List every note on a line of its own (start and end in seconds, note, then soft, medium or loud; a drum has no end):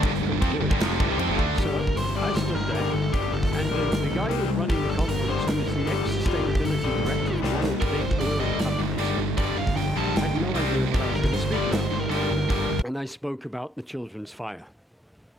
0.02 0.10 G1 loud
0.02 0.11 G2 medium
0.02 0.12 D3 loud
0.02 kick loud
0.02 crash soft
0.11 0.20 G1 medium
0.11 0.21 G2 medium
0.11 0.21 D3 medium
0.11 snare soft
0.21 0.30 G1 medium
0.21 0.31 G2 medium
0.21 0.31 D3 medium
0.31 0.40 G1 medium
0.31 0.42 G2 medium
0.31 0.41 D3 medium
0.41 0.50 F2 loud
0.41 0.50 F3 medium
0.41 0.51 C4 medium
0.41 kick loud
0.41 crash medium
0.51 muted picked electric bass stroke soft
0.51 muted distorted electric guitar stroke medium
0.51 muted overdriven electric guitar stroke medium
0.60 0.69 G1 medium
0.60 0.69 G2 medium
0.60 0.71 D3 medium
0.71 0.79 G1 medium
0.71 0.80 G2 medium
0.71 0.80 D3 medium
0.71 kick loud
0.79 0.98 F1 loud
0.79 0.99 F2 loud
0.79 0.99 C3 loud
0.79 1.00 F3 loud
0.79 snare loud
0.79 crash medium
0.99 1.08 G1 medium
0.99 1.09 G2 medium
0.99 1.09 D3 loud
0.99 kick loud
1.08 1.17 C2 medium
1.08 1.18 C3 medium
1.08 1.19 G3 medium
1.18 1.27 F2 medium
1.18 1.28 F3 medium
1.18 1.29 C4 loud
1.18 crash medium
1.28 1.37 G1 loud
1.28 1.38 G2 medium
1.28 1.37 D3 medium
1.38 1.57 D2 medium
1.38 1.57 D3 loud
1.38 1.57 A3 medium
1.38 1.58 D4 loud
1.38 kick medium
1.57 1.88 G1 medium
1.57 1.76 G2 medium
1.57 1.76 D3 medium
1.57 1.76 G3 medium
1.57 1.78 G4 medium
1.57 kick medium
1.57 open hi-hat soft
1.77 1.94 G2 medium
1.77 1.95 D3 medium
1.77 1.97 A#4 medium
1.87 kick medium
1.95 2.26 G1 medium
1.95 2.14 G2 medium
1.95 2.14 D3 medium
1.95 2.16 C5 medium
1.95 open hi-hat soft
2.16 2.34 G2 medium
2.16 2.35 D3 medium
2.16 2.35 G3 medium
2.16 2.35 D5 medium
2.35 2.50 G1 medium
2.35 2.53 G2 medium
2.35 2.53 D3 medium
2.35 2.55 C5 medium
2.35 snare loud
2.35 open hi-hat soft
2.54 2.70 G1 medium
2.54 2.73 G2 medium
2.54 2.73 D3 medium
2.54 2.72 A#4 medium
2.73 2.89 G1 medium
2.73 2.93 G2 medium
2.73 2.93 D3 medium
2.73 2.93 G3 medium
2.73 2.93 A#4 medium
2.73 open hi-hat soft
2.93 3.08 G1 medium
2.93 3.11 G2 medium
2.93 3.12 D3 medium
2.93 3.14 A4 medium
3.12 3.29 G1 medium
3.12 3.30 G2 medium
3.12 3.31 D3 medium
3.12 3.32 G3 medium
3.12 3.33 G4 medium
3.12 kick medium
3.12 open hi-hat soft
3.32 3.47 G1 medium
3.32 3.50 G2 medium
3.32 3.50 D3 medium
3.32 3.52 A4 medium
3.43 kick medium
3.43 snare soft
3.52 3.67 G1 medium
3.52 3.69 G2 medium
3.52 3.70 D3 medium
3.52 4.04 A#4 medium
3.52 open hi-hat soft
3.70 3.87 A#1 medium
3.70 3.89 G2 medium
3.70 3.90 D3 medium
3.70 3.90 G3 medium
3.90 4.06 G1 medium
3.90 4.09 G2 medium
3.90 4.09 D3 medium
3.90 snare medium
3.90 open hi-hat soft
4.04 4.27 A4 medium
4.10 4.26 B1 medium
4.10 4.28 G2 medium
4.10 4.28 D3 medium
4.29 4.60 C2 medium
4.29 4.48 C3 medium
4.29 4.48 G3 medium
4.29 4.49 C4 medium
4.29 open hi-hat soft
4.49 4.67 C3 medium
4.49 4.67 G3 medium
4.69 5.00 G1 medium
4.69 4.87 G2 medium
4.69 4.88 D3 medium
4.69 4.88 G3 medium
4.69 4.90 G4 medium
4.69 kick medium
4.69 open hi-hat soft
4.89 5.07 G2 medium
4.89 5.07 D3 medium
4.89 5.09 A4 medium
4.99 kick medium
4.99 snare soft
5.07 5.38 G1 medium
5.07 5.26 G2 medium
5.07 5.26 D3 medium
5.07 5.30 A#4 medium
5.07 open hi-hat soft
5.27 5.46 G2 medium
5.27 5.46 D3 medium
5.27 5.47 G3 medium
5.27 5.48 C5 medium
5.47 5.62 G1 medium
5.47 5.65 G2 medium
5.47 5.65 D3 medium
5.47 5.68 A#4 medium
5.47 snare loud
5.47 open hi-hat soft
5.66 5.82 G1 medium
5.66 5.84 G2 medium
5.66 5.84 D3 medium
5.66 5.87 A4 medium
5.85 6.01 G1 medium
5.85 6.04 G2 medium
5.85 6.05 D3 medium
5.85 6.05 G3 medium
5.85 6.09 A4 medium
5.85 open hi-hat soft
6.06 6.21 G1 medium
6.06 6.23 G2 medium
6.06 6.24 D3 medium
6.06 6.27 G4 medium
6.25 6.41 G1 medium
6.25 6.43 G2 medium
6.25 6.43 D3 medium
6.25 6.44 G3 medium
6.25 6.45 F4 medium
6.25 kick medium
6.25 open hi-hat soft
6.44 6.60 G1 medium
6.44 6.62 G2 medium
6.44 6.62 D3 medium
6.44 6.65 G4 medium
6.55 kick medium
6.55 snare soft
6.63 6.79 G1 medium
6.63 6.82 G2 medium
6.63 6.82 D3 medium
6.63 7.39 A4 medium
6.63 open hi-hat soft
6.83 6.99 A#1 medium
6.83 7.02 G2 medium
6.83 7.02 D3 medium
6.83 7.02 G3 medium
7.03 7.18 G1 medium
7.03 7.21 G2 medium
7.03 7.21 D3 medium
7.03 snare medium
7.22 7.38 G1 medium
7.22 7.40 G2 medium
7.22 7.41 D3 medium
7.42 7.72 C2 medium
7.42 7.61 C3 medium
7.42 7.61 G3 medium
7.42 7.61 C4 medium
7.42 snare medium
7.62 7.79 C3 medium
7.62 7.80 G3 medium
7.62 snare medium
7.81 8.12 G1 medium
7.81 8.00 G2 medium
7.81 8.00 D3 medium
7.81 8.00 G3 medium
7.81 8.01 A#4 medium
7.81 kick medium
7.81 open hi-hat soft
8.00 8.18 G2 medium
8.00 8.19 D3 medium
8.00 8.19 C5 medium
8.11 kick medium
8.19 8.50 G1 medium
8.19 8.38 G2 medium
8.19 8.38 D3 medium
8.19 8.39 D5 medium
8.19 open hi-hat soft
8.40 8.58 G2 medium
8.40 8.59 D3 medium
8.40 8.59 G3 medium
8.40 8.60 D#5 medium
8.58 8.74 G1 medium
8.58 8.77 G2 medium
8.58 8.77 D3 medium
8.58 8.79 D5 medium
8.58 snare medium
8.58 open hi-hat soft
8.79 8.94 G1 medium
8.79 8.96 G2 medium
8.79 8.97 D3 medium
8.97 9.13 G1 medium
8.97 9.16 G2 medium
8.97 9.17 D3 medium
8.97 9.17 G3 loud
8.97 open hi-hat soft
9.17 9.33 G1 medium
9.17 9.35 G2 medium
9.17 9.36 D3 medium
9.37 9.53 G1 medium
9.37 9.55 G2 medium
9.37 9.55 D3 medium
9.37 9.56 G3 loud
9.37 9.58 D5 medium
9.37 kick medium
9.37 open hi-hat soft
9.56 9.72 G1 medium
9.56 9.74 G2 medium
9.56 9.74 D3 medium
9.56 9.76 F5 medium
9.67 kick medium
9.67 snare soft
9.76 9.92 G1 medium
9.76 9.94 G2 medium
9.76 9.94 D3 medium
9.76 9.97 G5 medium
9.76 open hi-hat soft
9.96 10.11 A#1 medium
9.96 10.14 G2 medium
9.96 10.15 D3 medium
9.96 10.15 G3 medium
9.96 10.17 A5 medium
10.16 10.31 G1 medium
10.16 10.33 G2 medium
10.16 10.33 D3 medium
10.16 10.35 G5 medium
10.16 snare loud
10.16 open hi-hat soft
10.35 10.51 G1 medium
10.35 10.53 G2 medium
10.35 10.53 D3 medium
10.54 10.85 C2 medium
10.54 10.73 C3 medium
10.54 10.73 G3 medium
10.54 10.74 C4 medium
10.54 open hi-hat soft
10.74 10.92 C3 medium
10.74 10.92 G3 medium
10.93 11.24 G1 medium
10.93 11.12 G2 medium
10.93 11.12 D3 medium
10.93 11.13 G3 medium
10.93 11.15 G4 medium
10.93 kick loud
10.93 open hi-hat soft
11.13 11.31 G2 medium
11.13 11.31 D3 medium
11.13 11.33 A#4 medium
11.24 kick medium
11.24 snare soft
11.32 11.63 G1 medium
11.32 11.50 G2 medium
11.32 11.50 D3 medium
11.32 11.53 C5 loud
11.32 open hi-hat soft
11.53 11.71 G2 medium
11.53 11.71 D3 medium
11.53 11.71 G3 medium
11.53 11.72 D5 medium
11.71 11.87 G1 medium
11.71 11.90 G2 medium
11.71 11.90 D3 medium
11.71 12.02 C5 medium
11.71 snare loud
11.71 open hi-hat medium
11.91 12.06 G1 medium
11.91 12.09 G2 medium
11.91 12.09 D3 medium
12.00 12.08 A#4 medium
12.10 12.26 G1 medium
12.10 12.29 G2 medium
12.10 12.29 D3 medium
12.10 12.29 G3 medium
12.10 12.83 A#4 medium
12.10 open hi-hat soft
12.30 12.45 G1 medium
12.30 12.48 G2 medium
12.30 12.48 D3 medium
12.49 12.65 G1 medium
12.49 12.68 G2 medium
12.49 12.68 D3 medium
12.49 12.68 G3 loud
12.49 kick medium
12.49 open hi-hat soft
12.69 12.83 G1 medium
12.69 12.83 G2 medium
12.69 12.83 D3 medium
12.79 kick medium